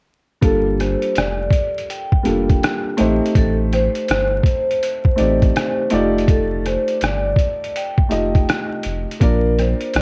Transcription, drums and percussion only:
0.42 kick, closed hi-hat
0.80 cross-stick, closed hi-hat
1.02 closed hi-hat
1.15 cross-stick, closed hi-hat
1.50 kick, closed hi-hat
1.78 closed hi-hat
1.90 closed hi-hat
2.12 kick
2.25 closed hi-hat
2.49 kick, closed hi-hat
2.63 cross-stick, closed hi-hat
2.98 closed hi-hat
3.26 closed hi-hat
3.35 kick, closed hi-hat
3.73 cross-stick, closed hi-hat
3.95 closed hi-hat
4.08 cross-stick, closed hi-hat
4.43 kick, closed hi-hat
4.71 closed hi-hat
4.83 closed hi-hat
5.05 kick
5.18 closed hi-hat
5.42 kick, closed hi-hat
5.56 cross-stick, closed hi-hat
5.90 closed hi-hat
6.18 closed hi-hat
6.28 kick, closed hi-hat
6.66 cross-stick, closed hi-hat
6.88 closed hi-hat
7.01 cross-stick, closed hi-hat
7.36 kick, closed hi-hat
7.64 closed hi-hat
7.76 closed hi-hat
7.98 kick
8.11 closed hi-hat
8.35 kick, closed hi-hat
8.49 cross-stick, closed hi-hat
8.83 closed hi-hat
9.11 closed hi-hat
9.21 kick, closed hi-hat
9.58 cross-stick, closed hi-hat
9.81 closed hi-hat
9.94 cross-stick, closed hi-hat

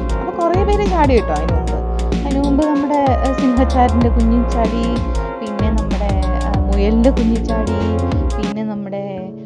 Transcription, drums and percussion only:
0.09 closed hi-hat
0.41 closed hi-hat
0.54 kick
0.73 closed hi-hat
0.86 snare
1.04 kick, closed hi-hat
1.17 tambourine
1.36 closed hi-hat
1.49 kick
1.67 snare, closed hi-hat
1.99 snare, closed hi-hat
2.12 snare
2.31 snare, closed hi-hat
2.44 tambourine
2.62 closed hi-hat
2.75 snare
2.94 closed hi-hat
3.06 kick
3.25 closed hi-hat
3.38 snare
3.57 closed hi-hat
3.70 tambourine
3.89 closed hi-hat
4.01 kick
4.20 snare, closed hi-hat
4.52 snare, closed hi-hat
4.65 snare
4.83 snare, closed hi-hat
4.96 kick, snare, tambourine
5.15 closed hi-hat
5.47 closed hi-hat
5.59 kick
5.78 closed hi-hat
5.91 snare
6.09 kick, closed hi-hat
6.22 tambourine
6.41 closed hi-hat
6.54 kick
6.73 snare, closed hi-hat
7.04 snare, closed hi-hat
7.17 snare
7.35 snare, closed hi-hat
7.49 tambourine
7.67 closed hi-hat
7.80 snare
7.99 closed hi-hat
8.12 kick
8.30 closed hi-hat
8.43 snare

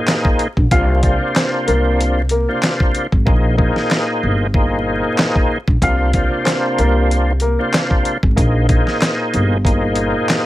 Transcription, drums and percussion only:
0.08 snare, clap, closed hi-hat
0.25 kick
0.39 closed hi-hat
0.57 kick
0.71 kick, closed hi-hat
1.03 kick, closed hi-hat
1.36 snare, clap, closed hi-hat
1.68 closed hi-hat
2.01 closed hi-hat
2.29 closed hi-hat
2.63 snare, clap, closed hi-hat
2.80 kick
2.95 closed hi-hat
3.12 kick
3.27 kick
3.58 kick
3.76 snare
3.91 snare, clap
4.54 kick
5.18 snare, clap
5.36 kick
5.68 kick
5.82 kick, closed hi-hat
6.13 kick, closed hi-hat
6.46 snare, clap, closed hi-hat
6.78 closed hi-hat
7.11 closed hi-hat
7.40 closed hi-hat
7.74 snare, clap, closed hi-hat
7.91 kick
8.05 closed hi-hat
8.23 kick
8.37 kick, closed hi-hat
8.69 kick, closed hi-hat
8.87 snare
9.01 snare, clap, closed hi-hat
9.34 closed hi-hat
9.65 kick, closed hi-hat
9.95 closed hi-hat
10.29 snare, clap, closed hi-hat

